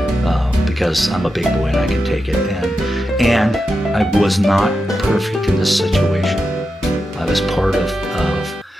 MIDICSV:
0, 0, Header, 1, 8, 480
1, 0, Start_track
1, 0, Key_signature, 1, "major"
1, 0, Tempo, 449775
1, 92, Time_signature, 4, 2, 24, 8
1, 9196, End_track
2, 0, Start_track
2, 0, Title_t, "Hollow-body jazz guitar"
2, 0, Program_c, 0, 26
2, 1558, Note_on_c, 0, 76, 112
2, 1849, Note_off_c, 0, 76, 0
2, 1853, Note_on_c, 0, 74, 106
2, 1946, Note_off_c, 0, 74, 0
2, 2504, Note_on_c, 0, 72, 85
2, 2797, Note_off_c, 0, 72, 0
2, 2802, Note_on_c, 0, 70, 90
2, 2956, Note_off_c, 0, 70, 0
2, 2992, Note_on_c, 0, 71, 96
2, 3291, Note_off_c, 0, 71, 0
2, 3299, Note_on_c, 0, 72, 94
2, 3445, Note_off_c, 0, 72, 0
2, 3472, Note_on_c, 0, 74, 109
2, 3771, Note_off_c, 0, 74, 0
2, 3781, Note_on_c, 0, 76, 120
2, 3947, Note_off_c, 0, 76, 0
2, 3947, Note_on_c, 0, 78, 93
2, 4091, Note_off_c, 0, 78, 0
2, 4111, Note_on_c, 0, 76, 83
2, 4253, Note_off_c, 0, 76, 0
2, 4272, Note_on_c, 0, 78, 101
2, 4413, Note_off_c, 0, 78, 0
2, 4430, Note_on_c, 0, 79, 89
2, 4730, Note_off_c, 0, 79, 0
2, 4741, Note_on_c, 0, 74, 96
2, 4886, Note_off_c, 0, 74, 0
2, 4923, Note_on_c, 0, 72, 92
2, 5217, Note_off_c, 0, 72, 0
2, 5227, Note_on_c, 0, 71, 96
2, 5370, Note_off_c, 0, 71, 0
2, 5410, Note_on_c, 0, 69, 98
2, 5701, Note_off_c, 0, 69, 0
2, 5706, Note_on_c, 0, 67, 104
2, 5879, Note_off_c, 0, 67, 0
2, 5879, Note_on_c, 0, 66, 86
2, 6176, Note_off_c, 0, 66, 0
2, 6184, Note_on_c, 0, 69, 96
2, 6329, Note_off_c, 0, 69, 0
2, 6352, Note_on_c, 0, 74, 84
2, 6649, Note_off_c, 0, 74, 0
2, 6653, Note_on_c, 0, 76, 96
2, 7247, Note_off_c, 0, 76, 0
2, 7766, Note_on_c, 0, 71, 79
2, 7771, Note_on_c, 0, 62, 61
2, 8218, Note_off_c, 0, 62, 0
2, 8258, Note_on_c, 0, 74, 85
2, 8264, Note_off_c, 0, 71, 0
2, 8264, Note_on_c, 0, 66, 61
2, 9178, Note_off_c, 0, 66, 0
2, 9196, Note_off_c, 0, 74, 0
2, 9196, End_track
3, 0, Start_track
3, 0, Title_t, "Fiddle"
3, 0, Program_c, 1, 110
3, 7755, Note_on_c, 1, 67, 68
3, 8209, Note_off_c, 1, 67, 0
3, 8233, Note_on_c, 1, 67, 71
3, 9163, Note_off_c, 1, 67, 0
3, 9196, End_track
4, 0, Start_track
4, 0, Title_t, "Upright piano"
4, 0, Program_c, 2, 0
4, 1846, Note_on_c, 2, 54, 85
4, 1847, Note_on_c, 2, 59, 75
4, 1849, Note_on_c, 2, 60, 75
4, 1852, Note_on_c, 2, 62, 72
4, 1856, Note_on_c, 2, 64, 86
4, 1989, Note_off_c, 2, 54, 0
4, 1989, Note_off_c, 2, 59, 0
4, 1990, Note_off_c, 2, 60, 0
4, 1991, Note_off_c, 2, 62, 0
4, 1994, Note_off_c, 2, 64, 0
4, 3441, Note_on_c, 2, 54, 56
4, 3443, Note_on_c, 2, 59, 56
4, 3443, Note_on_c, 2, 60, 51
4, 3446, Note_on_c, 2, 62, 54
4, 3450, Note_on_c, 2, 64, 66
4, 3733, Note_off_c, 2, 54, 0
4, 3734, Note_off_c, 2, 59, 0
4, 3734, Note_off_c, 2, 60, 0
4, 3735, Note_off_c, 2, 62, 0
4, 3737, Note_off_c, 2, 64, 0
4, 6649, Note_on_c, 2, 55, 70
4, 6650, Note_on_c, 2, 59, 66
4, 6651, Note_on_c, 2, 57, 70
4, 6653, Note_on_c, 2, 62, 72
4, 6656, Note_on_c, 2, 66, 88
4, 6791, Note_off_c, 2, 55, 0
4, 6791, Note_off_c, 2, 59, 0
4, 6792, Note_off_c, 2, 57, 0
4, 6793, Note_off_c, 2, 62, 0
4, 6794, Note_off_c, 2, 66, 0
4, 7280, Note_on_c, 2, 55, 60
4, 7280, Note_on_c, 2, 57, 59
4, 7283, Note_on_c, 2, 59, 56
4, 7286, Note_on_c, 2, 62, 57
4, 7292, Note_on_c, 2, 66, 79
4, 7765, Note_off_c, 2, 57, 0
4, 7766, Note_off_c, 2, 55, 0
4, 7767, Note_off_c, 2, 59, 0
4, 7768, Note_off_c, 2, 62, 0
4, 7771, Note_off_c, 2, 66, 0
4, 8564, Note_on_c, 2, 55, 67
4, 8565, Note_on_c, 2, 59, 62
4, 8568, Note_on_c, 2, 62, 64
4, 8572, Note_on_c, 2, 71, 78
4, 8572, Note_on_c, 2, 78, 69
4, 9177, Note_off_c, 2, 55, 0
4, 9178, Note_off_c, 2, 59, 0
4, 9179, Note_off_c, 2, 62, 0
4, 9181, Note_off_c, 2, 71, 0
4, 9181, Note_off_c, 2, 78, 0
4, 9196, End_track
5, 0, Start_track
5, 0, Title_t, "Steel-string acoustic guitar"
5, 0, Program_c, 3, 25
5, 84, Note_on_c, 3, 47, 59
5, 87, Note_on_c, 3, 54, 65
5, 88, Note_on_c, 3, 57, 67
5, 91, Note_on_c, 3, 62, 57
5, 93, Note_on_c, 3, 66, 61
5, 331, Note_off_c, 3, 47, 0
5, 332, Note_off_c, 3, 54, 0
5, 333, Note_off_c, 3, 57, 0
5, 334, Note_off_c, 3, 62, 0
5, 335, Note_off_c, 3, 66, 0
5, 561, Note_on_c, 3, 47, 71
5, 562, Note_on_c, 3, 54, 74
5, 564, Note_on_c, 3, 57, 80
5, 569, Note_on_c, 3, 62, 77
5, 571, Note_on_c, 3, 66, 72
5, 694, Note_off_c, 3, 47, 0
5, 694, Note_off_c, 3, 54, 0
5, 696, Note_off_c, 3, 57, 0
5, 698, Note_off_c, 3, 62, 0
5, 699, Note_off_c, 3, 66, 0
5, 1040, Note_on_c, 3, 47, 58
5, 1041, Note_on_c, 3, 54, 60
5, 1046, Note_on_c, 3, 57, 56
5, 1047, Note_on_c, 3, 62, 60
5, 1051, Note_on_c, 3, 66, 76
5, 1287, Note_off_c, 3, 47, 0
5, 1288, Note_off_c, 3, 54, 0
5, 1290, Note_off_c, 3, 57, 0
5, 1291, Note_off_c, 3, 62, 0
5, 1292, Note_off_c, 3, 66, 0
5, 1522, Note_on_c, 3, 47, 64
5, 1526, Note_on_c, 3, 54, 88
5, 1530, Note_on_c, 3, 57, 90
5, 1531, Note_on_c, 3, 66, 78
5, 1532, Note_on_c, 3, 62, 78
5, 1653, Note_off_c, 3, 47, 0
5, 1655, Note_off_c, 3, 54, 0
5, 1657, Note_off_c, 3, 57, 0
5, 1658, Note_off_c, 3, 62, 0
5, 1658, Note_off_c, 3, 66, 0
5, 2002, Note_on_c, 3, 48, 63
5, 2002, Note_on_c, 3, 55, 62
5, 2008, Note_on_c, 3, 64, 59
5, 2009, Note_on_c, 3, 59, 59
5, 2011, Note_on_c, 3, 67, 64
5, 2247, Note_off_c, 3, 48, 0
5, 2247, Note_off_c, 3, 55, 0
5, 2250, Note_off_c, 3, 59, 0
5, 2250, Note_off_c, 3, 64, 0
5, 2252, Note_off_c, 3, 67, 0
5, 2484, Note_on_c, 3, 48, 67
5, 2486, Note_on_c, 3, 55, 75
5, 2487, Note_on_c, 3, 59, 81
5, 2491, Note_on_c, 3, 64, 86
5, 2491, Note_on_c, 3, 67, 81
5, 2613, Note_off_c, 3, 48, 0
5, 2614, Note_off_c, 3, 55, 0
5, 2615, Note_off_c, 3, 59, 0
5, 2617, Note_off_c, 3, 64, 0
5, 2617, Note_off_c, 3, 67, 0
5, 2961, Note_on_c, 3, 48, 63
5, 2964, Note_on_c, 3, 55, 59
5, 2965, Note_on_c, 3, 59, 67
5, 2969, Note_on_c, 3, 64, 73
5, 2972, Note_on_c, 3, 67, 70
5, 3206, Note_off_c, 3, 48, 0
5, 3207, Note_off_c, 3, 55, 0
5, 3208, Note_off_c, 3, 59, 0
5, 3210, Note_off_c, 3, 64, 0
5, 3211, Note_off_c, 3, 67, 0
5, 3444, Note_on_c, 3, 48, 85
5, 3445, Note_on_c, 3, 55, 67
5, 3448, Note_on_c, 3, 59, 85
5, 3452, Note_on_c, 3, 64, 77
5, 3454, Note_on_c, 3, 67, 92
5, 3573, Note_off_c, 3, 48, 0
5, 3573, Note_off_c, 3, 55, 0
5, 3574, Note_off_c, 3, 59, 0
5, 3576, Note_off_c, 3, 64, 0
5, 3578, Note_off_c, 3, 67, 0
5, 3923, Note_on_c, 3, 50, 60
5, 3925, Note_on_c, 3, 55, 58
5, 3928, Note_on_c, 3, 60, 64
5, 3930, Note_on_c, 3, 62, 70
5, 3933, Note_on_c, 3, 67, 62
5, 4167, Note_off_c, 3, 50, 0
5, 4167, Note_off_c, 3, 55, 0
5, 4169, Note_off_c, 3, 60, 0
5, 4170, Note_off_c, 3, 62, 0
5, 4171, Note_off_c, 3, 67, 0
5, 4404, Note_on_c, 3, 50, 66
5, 4409, Note_on_c, 3, 55, 72
5, 4411, Note_on_c, 3, 60, 71
5, 4413, Note_on_c, 3, 67, 89
5, 4414, Note_on_c, 3, 62, 73
5, 4533, Note_off_c, 3, 50, 0
5, 4535, Note_off_c, 3, 55, 0
5, 4536, Note_off_c, 3, 60, 0
5, 4537, Note_off_c, 3, 67, 0
5, 4538, Note_off_c, 3, 62, 0
5, 4886, Note_on_c, 3, 50, 57
5, 4886, Note_on_c, 3, 55, 60
5, 4890, Note_on_c, 3, 60, 65
5, 4892, Note_on_c, 3, 62, 66
5, 4894, Note_on_c, 3, 67, 75
5, 5128, Note_off_c, 3, 50, 0
5, 5128, Note_off_c, 3, 55, 0
5, 5130, Note_off_c, 3, 60, 0
5, 5131, Note_off_c, 3, 62, 0
5, 5132, Note_off_c, 3, 67, 0
5, 5362, Note_on_c, 3, 50, 75
5, 5365, Note_on_c, 3, 55, 72
5, 5370, Note_on_c, 3, 60, 85
5, 5374, Note_on_c, 3, 62, 82
5, 5376, Note_on_c, 3, 67, 90
5, 5492, Note_off_c, 3, 50, 0
5, 5493, Note_off_c, 3, 55, 0
5, 5496, Note_off_c, 3, 60, 0
5, 5498, Note_off_c, 3, 62, 0
5, 5499, Note_off_c, 3, 67, 0
5, 5844, Note_on_c, 3, 50, 62
5, 5845, Note_on_c, 3, 54, 64
5, 5848, Note_on_c, 3, 59, 67
5, 5850, Note_on_c, 3, 62, 67
5, 5854, Note_on_c, 3, 67, 63
5, 6088, Note_off_c, 3, 50, 0
5, 6089, Note_off_c, 3, 54, 0
5, 6090, Note_off_c, 3, 59, 0
5, 6091, Note_off_c, 3, 62, 0
5, 6093, Note_off_c, 3, 67, 0
5, 6322, Note_on_c, 3, 50, 74
5, 6324, Note_on_c, 3, 54, 80
5, 6327, Note_on_c, 3, 59, 72
5, 6332, Note_on_c, 3, 62, 74
5, 6332, Note_on_c, 3, 67, 85
5, 6453, Note_off_c, 3, 50, 0
5, 6454, Note_off_c, 3, 54, 0
5, 6455, Note_off_c, 3, 59, 0
5, 6458, Note_off_c, 3, 62, 0
5, 6458, Note_off_c, 3, 67, 0
5, 6802, Note_on_c, 3, 50, 60
5, 6803, Note_on_c, 3, 54, 59
5, 6808, Note_on_c, 3, 59, 61
5, 6809, Note_on_c, 3, 62, 71
5, 6812, Note_on_c, 3, 67, 74
5, 7049, Note_off_c, 3, 50, 0
5, 7049, Note_off_c, 3, 54, 0
5, 7051, Note_off_c, 3, 59, 0
5, 7052, Note_off_c, 3, 62, 0
5, 7053, Note_off_c, 3, 67, 0
5, 7287, Note_on_c, 3, 50, 75
5, 7292, Note_on_c, 3, 54, 85
5, 7292, Note_on_c, 3, 59, 79
5, 7295, Note_on_c, 3, 62, 88
5, 7297, Note_on_c, 3, 67, 85
5, 7417, Note_off_c, 3, 50, 0
5, 7419, Note_off_c, 3, 54, 0
5, 7419, Note_off_c, 3, 59, 0
5, 7420, Note_off_c, 3, 62, 0
5, 7422, Note_off_c, 3, 67, 0
5, 7760, Note_on_c, 3, 50, 57
5, 7767, Note_on_c, 3, 54, 60
5, 7768, Note_on_c, 3, 59, 54
5, 7768, Note_on_c, 3, 62, 57
5, 7770, Note_on_c, 3, 67, 66
5, 8009, Note_off_c, 3, 50, 0
5, 8012, Note_off_c, 3, 54, 0
5, 8013, Note_off_c, 3, 59, 0
5, 8013, Note_off_c, 3, 62, 0
5, 8014, Note_off_c, 3, 67, 0
5, 8247, Note_on_c, 3, 54, 62
5, 8248, Note_on_c, 3, 50, 67
5, 8251, Note_on_c, 3, 59, 72
5, 8251, Note_on_c, 3, 62, 73
5, 8257, Note_on_c, 3, 67, 75
5, 8378, Note_off_c, 3, 54, 0
5, 8379, Note_off_c, 3, 50, 0
5, 8380, Note_off_c, 3, 59, 0
5, 8380, Note_off_c, 3, 62, 0
5, 8383, Note_off_c, 3, 67, 0
5, 8731, Note_on_c, 3, 50, 61
5, 8731, Note_on_c, 3, 54, 62
5, 8734, Note_on_c, 3, 59, 67
5, 8736, Note_on_c, 3, 62, 67
5, 8739, Note_on_c, 3, 67, 62
5, 8976, Note_off_c, 3, 50, 0
5, 8976, Note_off_c, 3, 54, 0
5, 8978, Note_off_c, 3, 59, 0
5, 8979, Note_off_c, 3, 62, 0
5, 8980, Note_off_c, 3, 67, 0
5, 9196, End_track
6, 0, Start_track
6, 0, Title_t, "Upright bass"
6, 0, Program_c, 4, 32
6, 85, Note_on_c, 4, 35, 93
6, 552, Note_off_c, 4, 35, 0
6, 568, Note_on_c, 4, 38, 97
6, 1033, Note_off_c, 4, 38, 0
6, 1043, Note_on_c, 4, 33, 75
6, 1510, Note_off_c, 4, 33, 0
6, 1526, Note_on_c, 4, 35, 88
6, 1991, Note_off_c, 4, 35, 0
6, 2009, Note_on_c, 4, 36, 90
6, 2472, Note_off_c, 4, 36, 0
6, 2484, Note_on_c, 4, 38, 96
6, 2949, Note_off_c, 4, 38, 0
6, 2966, Note_on_c, 4, 36, 85
6, 3430, Note_off_c, 4, 36, 0
6, 3444, Note_on_c, 4, 40, 88
6, 3744, Note_off_c, 4, 40, 0
6, 3925, Note_on_c, 4, 38, 93
6, 4390, Note_off_c, 4, 38, 0
6, 4411, Note_on_c, 4, 42, 103
6, 4873, Note_off_c, 4, 42, 0
6, 4892, Note_on_c, 4, 43, 88
6, 5354, Note_off_c, 4, 43, 0
6, 5369, Note_on_c, 4, 45, 94
6, 5833, Note_off_c, 4, 45, 0
6, 5846, Note_on_c, 4, 43, 95
6, 6312, Note_off_c, 4, 43, 0
6, 6323, Note_on_c, 4, 42, 96
6, 6791, Note_off_c, 4, 42, 0
6, 6804, Note_on_c, 4, 40, 76
6, 7272, Note_off_c, 4, 40, 0
6, 7286, Note_on_c, 4, 38, 90
6, 7754, Note_off_c, 4, 38, 0
6, 7770, Note_on_c, 4, 31, 93
6, 8541, Note_off_c, 4, 31, 0
6, 8729, Note_on_c, 4, 38, 80
6, 9196, Note_off_c, 4, 38, 0
6, 9196, End_track
7, 0, Start_track
7, 0, Title_t, "Muted upright bass strokes"
7, 3770, Note_on_c, 9, 29, 39
7, 3876, Note_off_c, 9, 29, 0
7, 9196, End_track
8, 0, Start_track
8, 0, Title_t, "Drums"
8, 91, Note_on_c, 9, 51, 66
8, 198, Note_off_c, 9, 51, 0
8, 569, Note_on_c, 9, 44, 53
8, 569, Note_on_c, 9, 51, 68
8, 675, Note_off_c, 9, 44, 0
8, 675, Note_off_c, 9, 51, 0
8, 890, Note_on_c, 9, 51, 51
8, 996, Note_off_c, 9, 51, 0
8, 1046, Note_on_c, 9, 51, 73
8, 1152, Note_off_c, 9, 51, 0
8, 1526, Note_on_c, 9, 44, 54
8, 1526, Note_on_c, 9, 51, 67
8, 1633, Note_off_c, 9, 44, 0
8, 1633, Note_off_c, 9, 51, 0
8, 1851, Note_on_c, 9, 51, 52
8, 1958, Note_off_c, 9, 51, 0
8, 2009, Note_on_c, 9, 51, 67
8, 2116, Note_off_c, 9, 51, 0
8, 2490, Note_on_c, 9, 44, 48
8, 2490, Note_on_c, 9, 51, 67
8, 2596, Note_off_c, 9, 44, 0
8, 2596, Note_off_c, 9, 51, 0
8, 2814, Note_on_c, 9, 51, 57
8, 2920, Note_off_c, 9, 51, 0
8, 2969, Note_on_c, 9, 51, 64
8, 3076, Note_off_c, 9, 51, 0
8, 3448, Note_on_c, 9, 44, 65
8, 3448, Note_on_c, 9, 51, 74
8, 3554, Note_off_c, 9, 44, 0
8, 3554, Note_off_c, 9, 51, 0
8, 3773, Note_on_c, 9, 51, 46
8, 3880, Note_off_c, 9, 51, 0
8, 3928, Note_on_c, 9, 51, 66
8, 4035, Note_off_c, 9, 51, 0
8, 4406, Note_on_c, 9, 44, 56
8, 4406, Note_on_c, 9, 51, 64
8, 4513, Note_off_c, 9, 44, 0
8, 4513, Note_off_c, 9, 51, 0
8, 4731, Note_on_c, 9, 51, 52
8, 4838, Note_off_c, 9, 51, 0
8, 4888, Note_on_c, 9, 51, 77
8, 4995, Note_off_c, 9, 51, 0
8, 5211, Note_on_c, 9, 38, 73
8, 5317, Note_off_c, 9, 38, 0
8, 5371, Note_on_c, 9, 44, 60
8, 5371, Note_on_c, 9, 51, 79
8, 5478, Note_off_c, 9, 44, 0
8, 5478, Note_off_c, 9, 51, 0
8, 5693, Note_on_c, 9, 51, 48
8, 5800, Note_off_c, 9, 51, 0
8, 5850, Note_on_c, 9, 51, 62
8, 5956, Note_off_c, 9, 51, 0
8, 6329, Note_on_c, 9, 44, 54
8, 6329, Note_on_c, 9, 51, 75
8, 6436, Note_off_c, 9, 44, 0
8, 6436, Note_off_c, 9, 51, 0
8, 6651, Note_on_c, 9, 51, 56
8, 6758, Note_off_c, 9, 51, 0
8, 6803, Note_on_c, 9, 51, 73
8, 6910, Note_off_c, 9, 51, 0
8, 7286, Note_on_c, 9, 44, 72
8, 7286, Note_on_c, 9, 51, 75
8, 7392, Note_off_c, 9, 44, 0
8, 7392, Note_off_c, 9, 51, 0
8, 7609, Note_on_c, 9, 51, 52
8, 7715, Note_off_c, 9, 51, 0
8, 7766, Note_on_c, 9, 38, 36
8, 7766, Note_on_c, 9, 51, 61
8, 7872, Note_off_c, 9, 38, 0
8, 7872, Note_off_c, 9, 51, 0
8, 8089, Note_on_c, 9, 36, 63
8, 8196, Note_off_c, 9, 36, 0
8, 8244, Note_on_c, 9, 44, 49
8, 8244, Note_on_c, 9, 51, 58
8, 8350, Note_off_c, 9, 44, 0
8, 8350, Note_off_c, 9, 51, 0
8, 8570, Note_on_c, 9, 51, 51
8, 8677, Note_off_c, 9, 51, 0
8, 8729, Note_on_c, 9, 51, 65
8, 8835, Note_off_c, 9, 51, 0
8, 9196, End_track
0, 0, End_of_file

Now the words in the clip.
uh, because I'm a big boy and I can take it. And and I was not perfect in this situation. I was part of, of